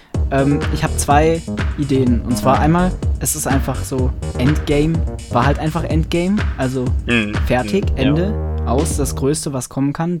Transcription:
0.14 analog synth bass D#2, kick, closed hi-hat
0.38 analog synth bass D#2, open hi-hat
0.51 analog synth bass D#2, closed hi-hat
0.62 kick, clap, closed hi-hat
0.87 analog synth bass D#1, open hi-hat
0.99 closed hi-hat
1.10 analog synth bass A#2, kick, closed hi-hat
1.23 analog synth bass A#2, closed hi-hat
1.35 open hi-hat
1.47 analog synth bass G#2, closed hi-hat
1.59 kick, clap, closed hi-hat
1.71 closed hi-hat
1.83 analog synth bass A#1, open hi-hat
1.95 analog synth bass A#1, closed hi-hat
2.06 analog synth bass G#2, kick, closed hi-hat
2.19 analog synth bass G#2
2.30 analog synth bass G#2, open hi-hat
2.43 analog synth bass G#2, closed hi-hat
2.54 kick, clap, closed hi-hat
2.78 analog synth bass F#1, open hi-hat
2.91 closed hi-hat
3.02 analog synth bass D#2, kick, closed hi-hat
3.15 closed hi-hat
3.27 open hi-hat
3.39 analog synth bass A#2, closed hi-hat
3.50 analog synth bass A#2, kick, clap, closed hi-hat
3.63 closed hi-hat
3.75 analog synth bass F#1, open hi-hat
3.87 closed hi-hat
3.98 analog synth bass D#2, kick, closed hi-hat
4.22 analog synth bass D#2, open hi-hat
4.35 analog synth bass D#2, closed hi-hat
4.46 kick, clap, closed hi-hat
4.70 analog synth bass D#1, open hi-hat
4.83 closed hi-hat
4.94 analog synth bass A#2, kick, closed hi-hat
5.07 analog synth bass A#2, closed hi-hat
5.19 open hi-hat
5.31 analog synth bass G#2, closed hi-hat
5.42 kick, clap, closed hi-hat
5.55 closed hi-hat
5.66 analog synth bass A#1, open hi-hat
5.79 analog synth bass A#1, closed hi-hat
5.90 kick, closed hi-hat
6.14 open hi-hat
6.27 closed hi-hat
6.38 kick, clap, closed hi-hat
6.62 open hi-hat
6.75 closed hi-hat
6.86 kick, closed hi-hat
6.99 closed hi-hat
7.10 open hi-hat
7.23 closed hi-hat
7.34 kick, clap, closed hi-hat
7.47 closed hi-hat
7.59 open hi-hat
7.71 closed hi-hat
7.82 analog synth bass D#2, kick
8.78 snare
8.91 kick

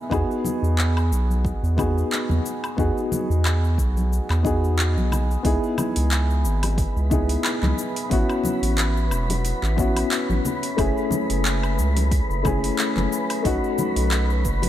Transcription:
Already playing: grand piano B3 D#4 E4 G#4
0.10 analog synth bass E2, grand piano B3 D#4 F#4 G#4, kick, cabasa, low woodblock
0.31 cabasa
0.45 high conga, low conga, cabasa
0.62 analog synth bass E2, cabasa
0.78 clap, cabasa
0.97 cabasa, low woodblock
1.11 analog synth bass B1, cabasa
1.30 high conga, cabasa
1.45 kick, cabasa
1.63 analog synth bass E2, cabasa
1.77 grand piano B3 D#4 F#4 G#4, kick, low conga, cabasa, low woodblock
1.98 cabasa
2.12 clap, cabasa
2.29 analog synth bass E2, high conga, low conga, cabasa
2.46 cabasa
2.64 cabasa, low woodblock
2.77 analog synth bass E2, grand piano B3 D#4 F#4 G#4, kick, cabasa
2.98 cabasa
3.12 high conga, low conga, cabasa
3.30 analog synth bass E2, cabasa
3.45 clap, cabasa, low woodblock
3.64 cabasa
3.78 analog synth bass B1, kick, cabasa
3.97 high conga, cabasa
4.13 cabasa
4.30 analog synth bass E2, clap, cabasa, low woodblock
4.43 grand piano B3 D#4 F#4 G#4, kick, cabasa
4.64 cabasa
4.79 clap, cabasa
4.96 analog synth bass B1, high conga, cabasa
5.12 low conga, cabasa, low woodblock
5.31 cabasa
5.43 analog synth bass C#2, grand piano B3 D#4 E4 G#4, synth texture B4 B5, kick, open hi-hat, cabasa
5.63 cabasa
5.78 high conga, low conga, cabasa, low woodblock
5.96 analog synth bass C#2, open hi-hat, cabasa
6.11 clap, open hi-hat, cabasa
6.30 cabasa
6.45 analog synth bass G#1, cabasa
6.63 open hi-hat, high bongo, high conga, cabasa, low woodblock
6.78 kick, open hi-hat, cabasa
6.96 analog synth bass C#2, cabasa
7.10 grand piano B3 D#4 E4 G#4, kick, low conga, cabasa
7.29 open hi-hat, cabasa
7.45 clap, open hi-hat, cabasa, low woodblock
7.62 analog synth bass C#2, clap, high conga, low conga, cabasa
7.78 cabasa
7.96 open hi-hat, cabasa
8.10 analog synth bass A1, grand piano B3 C#4 E4 F#4, kick, open hi-hat, cabasa
8.30 cabasa, low woodblock
8.44 high conga, low conga, cabasa
8.62 analog synth bass A1, open hi-hat, cabasa
8.78 clap, open hi-hat, cabasa
8.97 cabasa
9.11 analog synth bass E1, cabasa, low woodblock
9.29 open hi-hat, high bongo, high conga, cabasa
9.45 open hi-hat, cabasa
9.62 analog synth bass A1, clap, high bongo, cabasa
9.76 grand piano B3 C#4 E4 F#4, kick, cabasa
9.97 open hi-hat, cabasa, low woodblock
10.11 clap, open hi-hat, cabasa
10.30 analog synth bass A1, high conga, cabasa
10.45 low conga, cabasa
10.63 open hi-hat, high bongo, cabasa
10.77 analog synth bass F#1, grand piano A3 C#4 E4 G#4, kick, open hi-hat, cabasa, low woodblock
10.97 cabasa
11.11 high conga, low conga, cabasa
11.30 analog synth bass F#1, open hi-hat, cabasa
11.45 clap, open hi-hat, cabasa
11.63 cabasa, low woodblock
11.78 analog synth bass C#2, cabasa
11.96 open hi-hat, high bongo, high conga, cabasa
12.11 kick, open hi-hat, cabasa
12.30 analog synth bass F#1, cabasa
12.43 grand piano A3 C#4 E4 G#4, kick, low conga, cabasa, low woodblock
12.64 open hi-hat, cabasa
12.79 clap, open hi-hat, cabasa
12.96 analog synth bass F#1, clap, high conga, low conga, cabasa
13.13 cabasa
13.30 open hi-hat, cabasa, low woodblock
13.43 analog synth bass B1, grand piano A3 C#4 D#4 F#4, kick, open hi-hat, cabasa
13.64 cabasa
13.78 high conga, low conga, cabasa
13.96 analog synth bass B1, open hi-hat, cabasa
14.11 clap, open hi-hat, cabasa, low woodblock
14.30 cabasa
14.45 analog synth bass F#1, kick, cabasa
14.62 open hi-hat, high bongo, high conga, cabasa

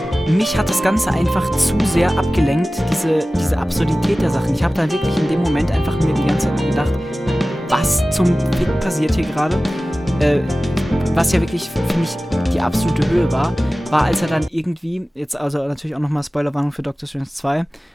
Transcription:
Already playing: clean electric guitar F4, analog synth pad G4
0.11 fretless electric bass F1, nylon-string guitar F3 C4 D#4 A4, analog synth pad F3 C4 D#4 A4, synth texture G4 G5, clean electric guitar A4, kick, cabasa
0.27 snare
0.40 clean electric guitar D5, high bongo, cabasa
0.53 fretless electric bass F1, nylon-string guitar F3 C4 D#4 A4, cabasa
0.69 clean electric guitar C5, snare, cabasa
0.96 kick, cabasa
1.10 fretless electric bass C2, nylon-string guitar F3 C4 D#4 G4, low conga, cabasa
1.24 clean electric guitar C5, kick, cabasa
1.38 low conga
1.50 fretless electric bass F1, nylon-string guitar F3 C4 D#4 G4, clean electric guitar A4, cabasa
1.66 high conga, cabasa
1.80 clean electric guitar G4, snare, cabasa
1.93 fretless electric bass F1, nylon-string guitar F3 C4 D#4 A4, high bongo, high conga
2.08 clean electric guitar A4, cabasa
2.22 high bongo, high conga, cabasa
2.35 fretless electric bass A#1, nylon-string guitar A3 C4 D4 A#4, analog synth pad D4, clean electric guitar F4, kick, cabasa
2.50 high conga
2.64 high bongo, cabasa
2.77 fretless electric bass A#1, nylon-string guitar C4 D4 A4 A#4, snare, cabasa
2.92 snare, cabasa
3.21 cabasa
3.33 fretless electric bass F2, nylon-string guitar A3 C4 D4 A4, low conga, cabasa
3.48 kick, cabasa
3.75 fretless electric bass A#1, nylon-string guitar A3 C4 D4 A4, cabasa
3.91 high bongo, cabasa
4.05 snare, cabasa
4.17 fretless electric bass A#1, nylon-string guitar C4 D4 A4 A#4, high conga
4.33 cabasa
4.47 cabasa
4.60 fretless electric bass C2, analog synth pad C3 D#3 A#3 F4 C5, nylon-string guitar F3 D4 D#4 A#4, kick, cabasa
4.76 snare
4.89 clean electric guitar G4, high bongo, cabasa
5.02 fretless electric bass C2, nylon-string guitar F3 D4 D#4 A#4, cabasa
5.17 snare, cabasa
5.45 clean electric guitar A4, kick, cabasa
5.58 fretless electric bass G1, nylon-string guitar F3 D4 D#4 A4, low conga, cabasa
5.73 clean electric guitar G4, kick, cabasa
5.87 low conga
6.00 fretless electric bass C2, nylon-string guitar F3 D4 D#4 A4, cabasa
6.15 clean electric guitar G4, high conga, cabasa
6.29 snare, cabasa
6.42 fretless electric bass C2, nylon-string guitar F3 D4 D#4 A#4, high bongo, high conga
6.57 clean electric guitar A#4, cabasa
6.71 high bongo, high conga, cabasa
6.84 fretless electric bass C2, nylon-string guitar F3 D4 D#4 A#4, kick, cabasa
6.99 high conga
7.12 high bongo, cabasa
7.26 fretless electric bass C2, nylon-string guitar F3 D4 D#4 A#4, clean electric guitar A#4, snare, cabasa
7.41 snare, cabasa
7.69 clean electric guitar D5, cabasa
7.82 fretless electric bass G1, nylon-string guitar F3 D4 D#4 A4, low conga, cabasa
7.97 clean electric guitar D#5, kick, cabasa
8.24 fretless electric bass C2, nylon-string guitar F3 C4 D#4 A4, cabasa
8.39 high bongo, cabasa
8.53 snare, cabasa
8.66 fretless electric bass G1, nylon-string guitar F3 D4 D#4 A#4, high conga
8.82 cabasa
8.96 cabasa
9.08 fretless electric bass F1, nylon-string guitar F3 C4 D#4 A4, analog synth pad F3 C4 A4, synth arpeggio sound A3, kick, closed hi-hat, cabasa
9.23 snare, closed hi-hat
9.37 high bongo, cabasa
9.50 fretless electric bass F1, nylon-string guitar F3 C4 D#4 A4, closed hi-hat, cabasa
9.65 snare, closed hi-hat, cabasa
9.79 closed hi-hat
9.93 kick, cabasa
10.06 fretless electric bass C2, nylon-string guitar F3 C4 D#4 G4, closed hi-hat, low conga, cabasa
10.21 kick, closed hi-hat, cabasa
10.35 low conga
10.47 fretless electric bass F1, nylon-string guitar F3 C4 D#4 G4, synth arpeggio sound F4, cabasa
10.62 closed hi-hat, high conga, cabasa
10.77 snare, closed hi-hat, cabasa
10.89 fretless electric bass F1, nylon-string guitar F3 C4 D#4 A4, high bongo, high conga
11.05 synth arpeggio sound A3, cabasa
11.19 closed hi-hat, high bongo, high conga, cabasa
11.32 fretless electric bass A#1, analog synth pad A#2 D5, nylon-string guitar A3 C4 D4 A#4, kick, closed hi-hat, cabasa
11.47 closed hi-hat, high conga
11.61 high bongo, cabasa
11.75 fretless electric bass A#1, nylon-string guitar C4 D4 A4 A#4, snare, closed hi-hat, cabasa
11.89 synth arpeggio sound A#3, snare, closed hi-hat, cabasa
12.04 closed hi-hat
12.18 cabasa
12.30 fretless electric bass F2, nylon-string guitar A3 C4 D4 A4, closed hi-hat, low conga, cabasa
12.45 synth arpeggio sound C4, kick, closed hi-hat, cabasa
12.60 closed hi-hat
12.73 fretless electric bass A#1, nylon-string guitar A3 C4 D4 A4, synth arpeggio sound A3, cabasa
12.87 closed hi-hat, high bongo, cabasa
13.01 synth arpeggio sound A#3, snare, closed hi-hat, cabasa
13.14 fretless electric bass A#1, nylon-string guitar C4 D4 A4 A#4, high conga
13.30 cabasa
13.44 closed hi-hat, cabasa
13.57 fretless electric bass C2, analog synth pad C3 D#3 F4, nylon-string guitar F3 D4 D#4 A#4, synth arpeggio sound A#3, kick, closed hi-hat, cabasa
13.72 snare, closed hi-hat
13.86 high bongo, cabasa
13.99 fretless electric bass C2, nylon-string guitar F3 D4 D#4 A#4, closed hi-hat, cabasa
14.13 snare, closed hi-hat, cabasa
14.28 closed hi-hat
14.42 kick, cabasa

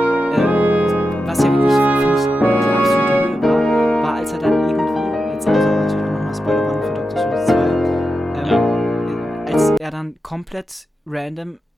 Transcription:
Already playing: upright piano A#1 A#2 C#4 F4 A#4, horn section A#3 C#4 F4 A#4
0.36 upright piano F1 F2 G#3 C4 D#4 F4 C5, horn section G#3 C4 D#4 G#4
1.38 upright piano C#2 C#3 C#4 F4 G#4, horn section G#3 C#4 F4 G#4
2.40 upright piano A#1 A#2 G#3 C#4 D4 F#4 A#4, horn section C#4 F#4 G#4 C#5
3.42 upright piano D#2 D#3 D#4 G#4 A#4, horn section A#3 D#4 A#4
4.43 upright piano D#2 D#3 D#4 G4 G#4
4.52 upright piano A#4
4.79 upright piano A#5
4.96 upright piano G5
5.13 upright piano D#5
5.46 upright piano G#1 G#2 D#4 G#4 B4
5.54 upright piano C5
6.46 upright piano D#4 G#4 C5
6.82 upright piano A#4 D#5
7.16 upright piano C5 F5
7.32 upright piano A#4 D#5
7.47 upright piano F1 F2 D#4 F4 A4 C5 F5
8.50 upright piano A#1 A#2 D4 F4 G#4 A#4 F5
9.51 upright piano D#2 D#3 D#4 G4 A#4, horn section G#3 D#4 G#4
9.59 upright piano G#4

